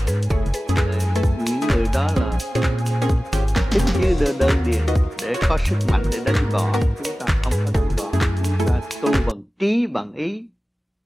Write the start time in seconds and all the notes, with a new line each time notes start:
Already playing: B3 C#4 D#4 A#4
0.07 G#2 G#4 B4, open hi-hat, shaker
0.22 closed hi-hat, shaker
0.30 F#1 A3 E4 G#4 A4 C#5 G#5, kick, shaker
0.46 F#1, closed hi-hat, shaker
0.54 G#4 B4, open hi-hat, shaker
0.68 F#2 A3 E4 G#4, closed hi-hat, shaker
0.77 G#4 B4, kick, clap, shaker
0.92 closed hi-hat, shaker
1.00 open hi-hat, shaker
1.15 A3 E4 G#4 A4 B4, closed hi-hat, shaker
1.23 kick, shaker
1.40 shaker
1.47 finger snap, open hi-hat, shaker
1.61 A3 E4 G#4, closed hi-hat, shaker
1.70 F#1 A4 C#5, kick, clap, shaker
1.84 closed hi-hat, shaker
1.93 F#2, finger snap, open hi-hat, shaker
2.09 closed hi-hat, shaker
2.16 A#1 C4 C#4 G#4 C5 F5, kick, shaker
2.32 A#1, closed hi-hat, shaker
2.40 open hi-hat, shaker
2.55 A#2 C4 C#4 G#4 C5, closed hi-hat, shaker
2.63 kick, clap, shaker
2.79 closed hi-hat, shaker
2.86 finger snap, open hi-hat, shaker
3.02 C4 C#4 G#4 A#4, closed hi-hat, shaker
3.09 kick, shaker
3.25 shaker
3.33 G#1 C4 C#4 F4 G4 G#4, finger snap, open hi-hat, shaker
3.48 closed hi-hat, shaker
3.56 C4 C#4 A#4, kick, snare, clap, shaker
3.71 snare, closed hi-hat, shaker
3.79 F1 A#3 C4 C#4 G4, open hi-hat, shaker
3.87 snare
3.94 F2 C4 C#4 G4, closed hi-hat, shaker
4.02 D#1 F4 F#4 A#4 C#5, kick, crash, shaker
4.18 D#1, closed hi-hat, shaker
4.26 D#4 B4, open hi-hat, shaker
4.41 D#2 F4 F#4 C#5, closed hi-hat, shaker
4.49 F#4 A#4, kick, clap, shaker
4.64 closed hi-hat, shaker
4.72 finger snap, open hi-hat, shaker
4.87 D#4 F4 F#4 B4 D#5, closed hi-hat, shaker
4.95 kick, shaker
5.11 shaker
5.19 finger snap, open hi-hat, shaker
5.34 F4 F#4 C#5, closed hi-hat, shaker
5.42 D#1 A#4 C#5, kick, clap, shaker
5.57 closed hi-hat, shaker
5.65 G#2 B3 D#4 F#4 A#4, finger snap, open hi-hat, shaker
5.81 closed hi-hat, shaker
5.88 G#1 B3 F#4 A#4, kick, shaker
6.04 G#1, closed hi-hat, shaker
6.12 open hi-hat, shaker
6.27 G#2 B3 F#4 G#4 A#4 B4, closed hi-hat, shaker
6.34 kick, clap, shaker
6.51 closed hi-hat, shaker
6.58 open hi-hat, shaker
6.74 B3 F#4 A#4, closed hi-hat, shaker
6.81 kick, shaker
6.97 shaker
7.04 A#4 C#5, finger snap, open hi-hat, shaker
7.20 closed hi-hat, shaker
7.28 G#1, kick, clap, shaker
7.44 finger snap, closed hi-hat, shaker
7.51 G#2 G#4 B4, open hi-hat, shaker
7.67 closed hi-hat, shaker
7.74 F#1 A3 E4 F#4 G#4 A4 G#5, kick, shaker
7.90 F#1, closed hi-hat, shaker
7.97 E4 G#4, open hi-hat, shaker
8.13 F#2 A3 E4 G#4, closed hi-hat, shaker
8.21 E4 G#4, kick, clap, shaker
8.37 closed hi-hat, shaker
8.44 finger snap, open hi-hat, shaker
8.59 A3 E4 G#4 A4, closed hi-hat, shaker
8.67 kick, shaker
8.82 shaker
8.91 finger snap, open hi-hat, shaker
9.05 A3 E4 G#4, closed hi-hat, shaker
9.14 F#1 F#4 A4, kick, clap, shaker